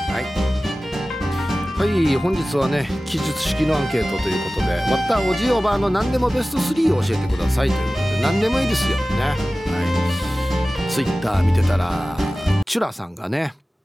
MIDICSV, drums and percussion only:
0, 0, Header, 1, 2, 480
1, 0, Start_track
1, 0, Key_signature, -2, "major"
1, 0, Tempo, 281294
1, 1102, Time_signature, 4, 2, 24, 8
1, 21545, End_track
2, 0, Start_track
2, 0, Title_t, "Drums"
2, 132, Note_on_c, 9, 36, 26
2, 134, Note_on_c, 9, 25, 46
2, 134, Note_on_c, 9, 38, 42
2, 303, Note_off_c, 9, 36, 0
2, 305, Note_off_c, 9, 38, 0
2, 615, Note_on_c, 9, 36, 20
2, 620, Note_on_c, 9, 38, 63
2, 620, Note_on_c, 9, 44, 56
2, 785, Note_off_c, 9, 36, 0
2, 791, Note_off_c, 9, 38, 0
2, 791, Note_off_c, 9, 44, 0
2, 919, Note_on_c, 9, 38, 38
2, 1090, Note_off_c, 9, 38, 0
2, 1094, Note_on_c, 9, 36, 25
2, 1096, Note_off_c, 9, 25, 0
2, 1096, Note_on_c, 9, 25, 59
2, 1096, Note_on_c, 9, 38, 50
2, 1264, Note_off_c, 9, 36, 0
2, 1267, Note_off_c, 9, 38, 0
2, 1570, Note_on_c, 9, 38, 67
2, 1570, Note_on_c, 9, 44, 44
2, 1572, Note_on_c, 9, 36, 23
2, 1741, Note_off_c, 9, 38, 0
2, 1741, Note_off_c, 9, 44, 0
2, 1742, Note_off_c, 9, 36, 0
2, 1869, Note_on_c, 9, 38, 36
2, 2039, Note_off_c, 9, 38, 0
2, 2050, Note_off_c, 9, 25, 0
2, 2050, Note_on_c, 9, 25, 48
2, 2050, Note_on_c, 9, 38, 42
2, 2053, Note_on_c, 9, 36, 20
2, 2221, Note_off_c, 9, 38, 0
2, 2223, Note_off_c, 9, 36, 0
2, 2535, Note_on_c, 9, 36, 17
2, 2535, Note_on_c, 9, 38, 59
2, 2535, Note_on_c, 9, 44, 56
2, 2705, Note_off_c, 9, 38, 0
2, 2705, Note_off_c, 9, 44, 0
2, 2706, Note_off_c, 9, 36, 0
2, 2836, Note_on_c, 9, 38, 38
2, 3007, Note_off_c, 9, 38, 0
2, 3018, Note_on_c, 9, 36, 30
2, 3020, Note_off_c, 9, 25, 0
2, 3020, Note_on_c, 9, 25, 60
2, 3020, Note_on_c, 9, 38, 45
2, 3189, Note_off_c, 9, 36, 0
2, 3190, Note_off_c, 9, 38, 0
2, 3500, Note_on_c, 9, 36, 20
2, 3502, Note_on_c, 9, 38, 65
2, 3502, Note_on_c, 9, 44, 50
2, 3671, Note_off_c, 9, 36, 0
2, 3673, Note_off_c, 9, 38, 0
2, 3673, Note_off_c, 9, 44, 0
2, 3978, Note_on_c, 9, 36, 26
2, 3982, Note_off_c, 9, 25, 0
2, 3982, Note_on_c, 9, 25, 55
2, 3982, Note_on_c, 9, 38, 41
2, 4149, Note_off_c, 9, 36, 0
2, 4152, Note_off_c, 9, 38, 0
2, 4453, Note_on_c, 9, 38, 55
2, 4453, Note_on_c, 9, 44, 60
2, 4456, Note_on_c, 9, 36, 23
2, 4623, Note_off_c, 9, 38, 0
2, 4623, Note_off_c, 9, 44, 0
2, 4627, Note_off_c, 9, 36, 0
2, 4757, Note_on_c, 9, 38, 42
2, 4928, Note_off_c, 9, 38, 0
2, 4934, Note_off_c, 9, 25, 0
2, 4934, Note_on_c, 9, 25, 57
2, 4934, Note_on_c, 9, 38, 47
2, 4936, Note_on_c, 9, 36, 22
2, 5104, Note_off_c, 9, 38, 0
2, 5107, Note_off_c, 9, 36, 0
2, 5413, Note_on_c, 9, 36, 17
2, 5418, Note_on_c, 9, 38, 57
2, 5418, Note_on_c, 9, 44, 58
2, 5584, Note_off_c, 9, 36, 0
2, 5588, Note_off_c, 9, 38, 0
2, 5588, Note_off_c, 9, 44, 0
2, 5708, Note_on_c, 9, 38, 36
2, 5878, Note_off_c, 9, 38, 0
2, 5888, Note_on_c, 9, 36, 21
2, 5893, Note_off_c, 9, 25, 0
2, 5893, Note_on_c, 9, 25, 42
2, 5893, Note_on_c, 9, 38, 43
2, 6059, Note_off_c, 9, 36, 0
2, 6064, Note_off_c, 9, 38, 0
2, 6357, Note_on_c, 9, 38, 64
2, 6357, Note_on_c, 9, 44, 44
2, 6366, Note_on_c, 9, 36, 21
2, 6528, Note_off_c, 9, 38, 0
2, 6528, Note_off_c, 9, 44, 0
2, 6537, Note_off_c, 9, 36, 0
2, 6838, Note_off_c, 9, 25, 0
2, 6838, Note_on_c, 9, 25, 51
2, 6838, Note_on_c, 9, 38, 45
2, 6844, Note_on_c, 9, 36, 22
2, 7009, Note_off_c, 9, 38, 0
2, 7015, Note_off_c, 9, 36, 0
2, 7145, Note_on_c, 9, 36, 44
2, 7316, Note_off_c, 9, 36, 0
2, 7334, Note_on_c, 9, 36, 18
2, 7339, Note_on_c, 9, 38, 65
2, 7339, Note_on_c, 9, 44, 54
2, 7505, Note_off_c, 9, 36, 0
2, 7510, Note_off_c, 9, 38, 0
2, 7510, Note_off_c, 9, 44, 0
2, 7634, Note_on_c, 9, 38, 35
2, 7805, Note_off_c, 9, 38, 0
2, 7814, Note_off_c, 9, 25, 0
2, 7814, Note_on_c, 9, 25, 49
2, 7814, Note_on_c, 9, 38, 43
2, 7815, Note_on_c, 9, 36, 26
2, 7985, Note_off_c, 9, 38, 0
2, 7986, Note_off_c, 9, 36, 0
2, 8300, Note_on_c, 9, 36, 17
2, 8304, Note_on_c, 9, 38, 62
2, 8304, Note_on_c, 9, 44, 51
2, 8471, Note_off_c, 9, 36, 0
2, 8474, Note_off_c, 9, 38, 0
2, 8474, Note_off_c, 9, 44, 0
2, 8608, Note_on_c, 9, 38, 40
2, 8778, Note_off_c, 9, 38, 0
2, 8787, Note_on_c, 9, 36, 23
2, 8789, Note_off_c, 9, 25, 0
2, 8789, Note_on_c, 9, 25, 53
2, 8789, Note_on_c, 9, 38, 48
2, 8958, Note_off_c, 9, 36, 0
2, 8960, Note_off_c, 9, 38, 0
2, 9274, Note_on_c, 9, 36, 20
2, 9281, Note_on_c, 9, 38, 63
2, 9281, Note_on_c, 9, 44, 63
2, 9444, Note_off_c, 9, 36, 0
2, 9452, Note_off_c, 9, 38, 0
2, 9452, Note_off_c, 9, 44, 0
2, 9579, Note_on_c, 9, 38, 34
2, 9750, Note_off_c, 9, 38, 0
2, 9755, Note_on_c, 9, 36, 24
2, 9761, Note_off_c, 9, 25, 0
2, 9761, Note_on_c, 9, 25, 51
2, 9761, Note_on_c, 9, 38, 42
2, 9926, Note_off_c, 9, 36, 0
2, 9932, Note_off_c, 9, 38, 0
2, 10239, Note_on_c, 9, 36, 18
2, 10242, Note_on_c, 9, 38, 61
2, 10242, Note_on_c, 9, 44, 55
2, 10410, Note_off_c, 9, 36, 0
2, 10412, Note_off_c, 9, 38, 0
2, 10412, Note_off_c, 9, 44, 0
2, 10533, Note_on_c, 9, 38, 39
2, 10704, Note_off_c, 9, 38, 0
2, 10719, Note_on_c, 9, 36, 22
2, 10720, Note_off_c, 9, 25, 0
2, 10720, Note_on_c, 9, 25, 52
2, 10720, Note_on_c, 9, 38, 49
2, 10890, Note_off_c, 9, 36, 0
2, 10891, Note_off_c, 9, 38, 0
2, 11199, Note_on_c, 9, 36, 24
2, 11200, Note_on_c, 9, 38, 71
2, 11200, Note_on_c, 9, 44, 49
2, 11370, Note_off_c, 9, 36, 0
2, 11370, Note_off_c, 9, 38, 0
2, 11370, Note_off_c, 9, 44, 0
2, 11498, Note_on_c, 9, 38, 35
2, 11668, Note_off_c, 9, 38, 0
2, 11972, Note_on_c, 9, 38, 67
2, 12143, Note_off_c, 9, 38, 0
2, 12150, Note_on_c, 9, 38, 47
2, 12150, Note_on_c, 9, 44, 55
2, 12321, Note_off_c, 9, 38, 0
2, 12321, Note_off_c, 9, 44, 0
2, 12444, Note_on_c, 9, 49, 68
2, 12447, Note_on_c, 9, 36, 72
2, 12615, Note_off_c, 9, 49, 0
2, 12618, Note_off_c, 9, 36, 0
2, 12630, Note_on_c, 9, 36, 22
2, 12631, Note_off_c, 9, 25, 0
2, 12631, Note_on_c, 9, 25, 59
2, 12631, Note_on_c, 9, 38, 50
2, 12801, Note_off_c, 9, 36, 0
2, 12802, Note_off_c, 9, 38, 0
2, 13110, Note_on_c, 9, 36, 22
2, 13117, Note_on_c, 9, 38, 66
2, 13117, Note_on_c, 9, 44, 52
2, 13281, Note_off_c, 9, 36, 0
2, 13288, Note_off_c, 9, 38, 0
2, 13288, Note_off_c, 9, 44, 0
2, 13403, Note_on_c, 9, 38, 38
2, 13574, Note_off_c, 9, 38, 0
2, 13583, Note_off_c, 9, 25, 0
2, 13583, Note_on_c, 9, 25, 50
2, 13583, Note_on_c, 9, 36, 24
2, 13583, Note_on_c, 9, 38, 41
2, 13753, Note_off_c, 9, 38, 0
2, 13754, Note_off_c, 9, 36, 0
2, 14055, Note_on_c, 9, 38, 57
2, 14055, Note_on_c, 9, 44, 49
2, 14062, Note_on_c, 9, 36, 19
2, 14226, Note_off_c, 9, 38, 0
2, 14226, Note_off_c, 9, 44, 0
2, 14232, Note_off_c, 9, 36, 0
2, 14540, Note_off_c, 9, 25, 0
2, 14540, Note_on_c, 9, 25, 52
2, 14540, Note_on_c, 9, 38, 49
2, 14545, Note_on_c, 9, 36, 29
2, 14710, Note_off_c, 9, 38, 0
2, 14716, Note_off_c, 9, 36, 0
2, 15030, Note_on_c, 9, 36, 21
2, 15032, Note_on_c, 9, 38, 61
2, 15032, Note_on_c, 9, 44, 58
2, 15201, Note_off_c, 9, 36, 0
2, 15203, Note_off_c, 9, 38, 0
2, 15203, Note_off_c, 9, 44, 0
2, 15338, Note_on_c, 9, 38, 33
2, 15509, Note_off_c, 9, 38, 0
2, 15514, Note_on_c, 9, 36, 20
2, 15518, Note_off_c, 9, 25, 0
2, 15518, Note_on_c, 9, 25, 43
2, 15518, Note_on_c, 9, 38, 45
2, 15685, Note_off_c, 9, 36, 0
2, 15689, Note_off_c, 9, 38, 0
2, 15996, Note_on_c, 9, 36, 20
2, 16006, Note_on_c, 9, 38, 61
2, 16006, Note_on_c, 9, 44, 53
2, 16167, Note_off_c, 9, 36, 0
2, 16177, Note_off_c, 9, 38, 0
2, 16177, Note_off_c, 9, 44, 0
2, 16287, Note_on_c, 9, 38, 41
2, 16458, Note_off_c, 9, 38, 0
2, 16472, Note_off_c, 9, 25, 0
2, 16472, Note_on_c, 9, 25, 59
2, 16472, Note_on_c, 9, 38, 47
2, 16474, Note_on_c, 9, 36, 30
2, 16639, Note_off_c, 9, 38, 0
2, 16639, Note_on_c, 9, 38, 29
2, 16645, Note_off_c, 9, 36, 0
2, 16803, Note_off_c, 9, 38, 0
2, 16803, Note_on_c, 9, 38, 43
2, 16953, Note_off_c, 9, 38, 0
2, 16953, Note_on_c, 9, 38, 65
2, 16953, Note_on_c, 9, 44, 47
2, 16954, Note_on_c, 9, 36, 21
2, 17124, Note_off_c, 9, 36, 0
2, 17124, Note_off_c, 9, 38, 0
2, 17124, Note_off_c, 9, 44, 0
2, 17249, Note_on_c, 9, 38, 39
2, 17420, Note_off_c, 9, 38, 0
2, 17431, Note_off_c, 9, 25, 0
2, 17431, Note_on_c, 9, 25, 53
2, 17431, Note_on_c, 9, 38, 42
2, 17434, Note_on_c, 9, 36, 26
2, 17602, Note_off_c, 9, 38, 0
2, 17604, Note_off_c, 9, 36, 0
2, 17914, Note_on_c, 9, 36, 17
2, 17918, Note_on_c, 9, 38, 62
2, 17918, Note_on_c, 9, 44, 55
2, 18084, Note_off_c, 9, 36, 0
2, 18089, Note_off_c, 9, 38, 0
2, 18089, Note_off_c, 9, 44, 0
2, 18216, Note_on_c, 9, 38, 36
2, 18386, Note_off_c, 9, 38, 0
2, 18389, Note_on_c, 9, 36, 27
2, 18394, Note_off_c, 9, 25, 0
2, 18394, Note_on_c, 9, 25, 53
2, 18394, Note_on_c, 9, 38, 44
2, 18559, Note_off_c, 9, 36, 0
2, 18565, Note_off_c, 9, 38, 0
2, 18866, Note_on_c, 9, 36, 26
2, 18869, Note_on_c, 9, 38, 60
2, 18869, Note_on_c, 9, 44, 53
2, 19037, Note_off_c, 9, 36, 0
2, 19040, Note_off_c, 9, 38, 0
2, 19040, Note_off_c, 9, 44, 0
2, 19168, Note_on_c, 9, 38, 32
2, 19339, Note_off_c, 9, 38, 0
2, 19349, Note_on_c, 9, 36, 21
2, 19360, Note_off_c, 9, 25, 0
2, 19360, Note_on_c, 9, 25, 49
2, 19360, Note_on_c, 9, 38, 42
2, 19519, Note_off_c, 9, 36, 0
2, 19531, Note_off_c, 9, 38, 0
2, 19828, Note_on_c, 9, 36, 18
2, 19842, Note_on_c, 9, 38, 68
2, 19842, Note_on_c, 9, 44, 48
2, 19998, Note_off_c, 9, 36, 0
2, 20013, Note_off_c, 9, 38, 0
2, 20013, Note_off_c, 9, 44, 0
2, 20132, Note_on_c, 9, 38, 43
2, 20302, Note_on_c, 9, 36, 30
2, 20303, Note_off_c, 9, 38, 0
2, 20310, Note_off_c, 9, 25, 0
2, 20310, Note_on_c, 9, 25, 49
2, 20310, Note_on_c, 9, 38, 50
2, 20473, Note_off_c, 9, 36, 0
2, 20480, Note_off_c, 9, 38, 0
2, 20783, Note_on_c, 9, 36, 24
2, 20789, Note_on_c, 9, 38, 66
2, 20789, Note_on_c, 9, 44, 54
2, 20953, Note_off_c, 9, 36, 0
2, 20960, Note_off_c, 9, 38, 0
2, 20960, Note_off_c, 9, 44, 0
2, 21082, Note_on_c, 9, 38, 38
2, 21253, Note_off_c, 9, 38, 0
2, 21260, Note_on_c, 9, 36, 23
2, 21264, Note_off_c, 9, 25, 0
2, 21264, Note_on_c, 9, 25, 51
2, 21264, Note_on_c, 9, 38, 49
2, 21431, Note_off_c, 9, 36, 0
2, 21435, Note_off_c, 9, 38, 0
2, 21545, Note_off_c, 9, 25, 0
2, 21545, End_track
0, 0, End_of_file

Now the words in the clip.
はい。はい本日はね記述式のアンケートということで割ったおじいおばあの何でもベスト3を教えてくださいということで何でもいいですよねはい ツイッター見てたらチュラさんがね